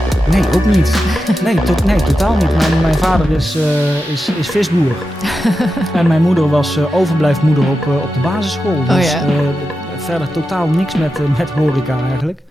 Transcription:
Already playing: B1 B3 F#4 C#5 D5
0.12 B1, kick, closed hi-hat
0.33 closed hi-hat
0.43 closed hi-hat
0.53 B1, closed hi-hat
0.74 D2, closed hi-hat
0.95 snare, clap, closed hi-hat
1.16 cross-stick
1.27 closed hi-hat
1.37 closed hi-hat
1.58 B1, cross-stick
1.68 cross-stick
1.78 kick, closed hi-hat
1.99 D2, closed hi-hat
2.10 kick, closed hi-hat
2.20 closed hi-hat
2.41 closed hi-hat
2.62 C#2, snare, clap, closed hi-hat
2.73 cross-stick
2.83 F#1
2.93 closed hi-hat
3.03 snare, closed hi-hat
3.14 kick, high tom
3.24 B1
3.35 mid tom
3.45 F#2 F#3 C#4 A4 C#5, closed hi-hat, crash, downlifter
3.66 closed hi-hat
3.75 A4, closed hi-hat
3.87 F#4, closed hi-hat
4.08 closed hi-hat
4.28 snare, closed hi-hat
4.49 cross-stick
4.60 closed hi-hat
4.70 closed hi-hat
4.91 F#5, cross-stick
5.02 cross-stick
5.12 closed hi-hat
5.33 closed hi-hat
5.43 closed hi-hat
5.53 closed hi-hat
5.74 closed hi-hat
5.95 snare, closed hi-hat
6.06 cross-stick
6.27 closed hi-hat
6.37 cross-stick, closed hi-hat
6.78 closed hi-hat
6.99 closed hi-hat
7.10 closed hi-hat
7.20 closed hi-hat
7.41 closed hi-hat
7.62 snare, closed hi-hat
7.83 cross-stick
7.93 closed hi-hat
8.03 closed hi-hat
8.24 cross-stick
8.35 cross-stick
8.45 closed hi-hat
8.66 closed hi-hat
8.77 closed hi-hat
8.87 closed hi-hat
9.08 closed hi-hat
9.28 snare, closed hi-hat
9.39 cross-stick
9.60 closed hi-hat
9.70 cross-stick, closed hi-hat
10.12 D2 D3 D4 F#4, closed hi-hat
10.33 closed hi-hat
10.43 closed hi-hat
10.53 closed hi-hat
10.74 closed hi-hat
10.95 snare, closed hi-hat
11.16 cross-stick
11.27 closed hi-hat
11.37 closed hi-hat
11.58 cross-stick
11.68 cross-stick
11.78 closed hi-hat
11.99 closed hi-hat
12.10 closed hi-hat

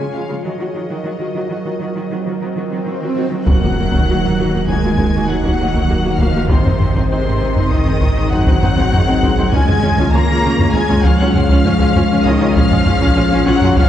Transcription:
Already playing: F3 F4 G#4 C#5 G#5
0.00 G#3 F4
0.13 C#3 G#3 F4 F5
0.29 C#3 G#3 F4
0.42 D#3 F#3 F#4 A#4 D#5, swell
0.59 D#3 F#3 F#4
0.75 D#3 F#3 F#4
0.89 D#3 F#3 F#4
1.04 D#3 F#3 F#4
1.19 D#3 F#3 F#4
1.35 D#3 F#3 F#4
1.49 D#3 F#3 F#4
1.65 D#3 F#3 F#4
1.80 D#3 F#3 F#4
1.95 D#3 F#3 F#4
2.11 D#3 F#3 F#4
2.26 D#3 F#3 F#4
2.41 D#3 F#3 F#4
2.56 D#3 F#3 F#4
2.72 D#3 F#3 F#4
2.86 D#3 F#3 F#4
3.02 D#3 F#3 F#4
3.16 D#3 F#3 F#4
3.30 D#3 F#3 F#4
3.45 D#1 D#2 D#3 F#3 A#3 D#4 F#4 A#4 D#5 F#5 F#6, taiko, impact
3.62 D#2 A#3 F#4
3.77 D#2 A#3 F#4
3.92 D#2 A#3 F#4, taiko
4.08 D#2 A#3 F#4
4.23 D#2 A#3 F#4
4.37 D#2 A#3 F#4
4.53 D#2 A#3 F#4
4.67 D#2 G#3 A#3 F#4 G#5 G#6, taiko
4.83 D#2 A#3 F#4
4.98 D#2 A#3 F#4, taiko
5.14 D#2 A#3 F#4
5.27 D#2 F#3 A#3 F#4 F#5 F#6
5.44 D#2 A#3 F#4, taiko
5.59 D#2 A#3 F#4
5.74 D#2 A#3 F#4, taiko
5.89 D#2 A#3 F#4
6.05 D#2 A#3 F#4
6.18 D#2 F3 A#3 F#4 F5 F6, taiko
6.35 D#2 A#3 F#4
6.48 G#1 C3 D#3 C4 D#4 G#4 C5 C6, taiko
6.65 G#1 C4 D#4, taiko low
6.80 G#1 C4 D#4, taiko low
6.95 G#1 C4 D#4, taiko
7.09 G#1 C3 C4 D#4 C5 C6
7.25 G#1 C4 D#4
7.41 G#1 C4 D#4
7.55 G#1 C4 D#4, taiko low
7.70 G#1 D#3 C4 D#4 D#5 D#6, taiko
7.86 G#1 C4 D#4, taiko low
8.01 G#1 C4 D#4, taiko
8.16 G#1 C4 D#4
8.31 G#1 F#3 C4 D#4 F#5 F#6, taiko low
8.46 G#1 C4 D#4, taiko
8.62 G#1 C4 D#4, taiko low
8.77 G#1 C4 D#4, taiko
8.92 G#1 C4 D#4, taiko low
9.07 G#1 C4 D#4
9.22 G#1 C4 D#4, taiko
9.36 G#1 C4 D#4
9.51 C#2 G#3 C#4 F4 C#5 G#5 G#6, taiko
9.67 C#2 C#4 F4, taiko low
9.82 C#2 C#4 F4, taiko low
9.97 C#2 C#4 F4, taiko
10.12 C#2 A#3 C#4 F4 A#5 A#6
10.27 C#2 C#4 F4
10.42 C#2 C#4 F4
10.58 C#2 C#4 F4, taiko low
10.73 C#2 G#3 C#4 F4 G#5 G#6, taiko
10.88 C#2 C#4 F4, taiko low
11.04 C#2 F3 C#4 F4 F5 F6, taiko
11.19 C#2 F#3 C#4 F4 F#5 F#6
11.33 C#2 F3 C#4 F4 F5 F6, taiko low
11.49 C#2 C#4 F4, taiko
11.65 C#2 C#4 F4, taiko low
11.79 C#2 C#4 F4, taiko
11.95 C#2 C#4 F4, taiko low
12.10 C#2 C#4 F4
12.24 C#2 D#3 C#4 F4 D#5 D#6, taiko
12.41 C#2 C#4 F4
12.53 A#1 F3 C#4 F4 F5 F6, taiko
12.71 A#1 C#4 F4, taiko low
12.86 A#1 C#4 F4, taiko low
13.01 A#1 C#4 F4, taiko
13.16 A#1 C#4 F4
13.31 A#1 C#4 F4
13.45 A#1 F#3 C#4 F4 F#5 F#6
13.61 A#1 C#4 F4, taiko low
13.76 A#1 F3 C#4 F4 F5 F6, taiko

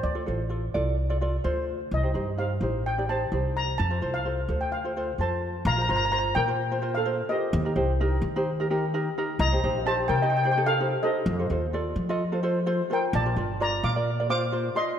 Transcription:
0.03 D2 D5
0.15 F4 A4 D5
0.26 A1 F4 A4 C5
0.49 F4 A4 D5
0.74 C2 F4 A4 D5
1.09 F4 A4 D5
1.21 F4 A4 D5
1.44 D2 F4 A4 C5
1.91 C2 D#5
2.03 D#4 G4 C5
2.14 G2 D#4 G4 C5
2.37 D#4 G4 C5 F5
2.61 A1 D#4 G4 C5
2.86 G5
2.98 D#4 G4 D5
3.09 D#4 G4 C5 A5
3.32 C2 D#4 G4 C5
3.57 A#5
3.78 F2 A5
3.90 F4 A4 C5
4.01 C2 F4 A4 C5
4.14 F5
4.25 F4 A4 C5
4.48 D2 F4 A4 C5
4.61 G5
4.72 F5
4.84 F4 A4 C5
4.96 F4 A4 C5
5.18 F2 F4 A4 C5 A5
5.65 A#1 F5 A#5
5.72 A#5
5.77 F4 A#4 C5
5.82 A#5
5.89 G1 F4 A#4 C5 A#5
5.96 A#5
6.05 A#5
6.12 F4 A#4 C5 A#5
6.19 A#5
6.35 A#2 A#4 G5
6.47 F4 A#4 C5
6.71 F4 A#4 C5
6.82 F4 A#4 C5
6.95 A4 F5
7.05 F4 A#4 C5
7.29 F4 G4 A#4 C5 D#5
7.53 D#2
7.65 D#4 G4 A#4
7.76 C2 D#4 G4 C5
8.00 D#4 G4 A#4
8.22 D#3
8.36 D#4 G4 C5
8.60 D#4 G4 A#4
8.70 D#4 G4 A#4
8.94 D#4 G4 A#4
9.18 D#4 G4 A#4
9.39 C2 D#5 A#5
9.52 D#4 G4 C5
9.64 A#1 D#4 G4 C5
9.86 D#4 G4 C5 A5
10.08 C3 A#4 G5
10.16 G5
10.22 D#4 G4 D#5 G5
10.30 G5
10.37 G5
10.44 D#4 G4 C5 G5
10.51 G5
10.57 D#4 G4 A4
10.66 A4 F5
10.80 D#4 G4 C5
11.03 D#4 G4 A4 C5 D#5
11.26 F2
11.39 F4 A4 C5
11.50 D#2 F4 A4 C5
11.73 F4 A4 D5
11.96 F3
12.09 F4 A4 D#5
12.32 F4 A4 C5
12.43 F4 A4 C5
12.66 F4 A4 C5
12.90 F4 A4 A#4 C5 G5
13.13 A#1 D5 A5
13.26 F4 A#4 D5
13.36 G1 F4 A#4 D5
13.60 F4 A#4 D5 A#5
13.83 A#2 F5 D6
13.96 F4 A#4 D5
14.20 F4 A#4 D5
14.29 F4 A#4 C5 F5 D6
14.52 F4 A#4 C5
14.75 F4 A#4 D5 D#5 C6

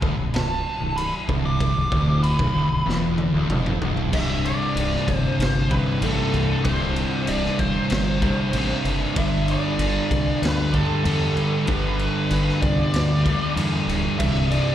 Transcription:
0.02 D1 D2, kick
0.17 B0 B1
0.33 B0 B1 A5, snare, crash
0.81 B0 B1
0.96 B5, crash
1.28 C1 C2, kick
1.45 D6
1.60 kick, crash
1.76 B0 B1
1.92 D1 D2, kick
2.23 B5, crash
2.39 B0 B1, kick
2.54 D1 D2
2.70 B0 B1
2.86 E1 E2, snare
3.18 high tom
3.32 D1 D2
3.49 F1 F2, mid tom
3.66 mid tom
3.81 B0 B1, floor tom
3.97 floor tom
4.12 C1 C2 G2 C3 E5, kick, crash
4.45 D5, crash
4.75 C1, crash
4.95 snare
5.08 E1, kick, crash
5.14 C5
5.39 G1 C5, snare, crash
5.70 C2 G2 C3 B4, kick, crash
6.01 A1 C2 G2 C3 A4, crash
6.33 C2, crash
6.64 C1 C2 G2 C3 C5, kick, crash
6.96 crash
7.27 C1 D5, crash
7.45 snare
7.59 E1 C5, kick, crash
7.90 G1, snare, crash
8.21 C2 G2 C3, kick, crash
8.53 A1 C2 G2 C3, crash
8.84 F#1, crash
9.15 G1 G2 D3 G3 E5, kick, crash
9.48 D5, crash
9.78 G1, crash
10.11 C2, kick, crash
10.42 D2 B4, snare, crash
10.73 G2 D3 G3 A4, kick, crash
11.04 E2 G2 D3 G3, crash
11.36 G2, crash
11.67 G1 G2 D3 G3 B4, kick, crash
11.99 crash
12.30 G1, crash
12.49 snare
12.61 C2 D5, kick, crash
12.93 D2, snare, crash
13.25 G2 D3 G3, kick, crash
13.56 E2 G2 D3 G3, crash
13.87 D1, crash
14.19 C1 C2 G2 C3 E5, kick, crash
14.51 D5, crash

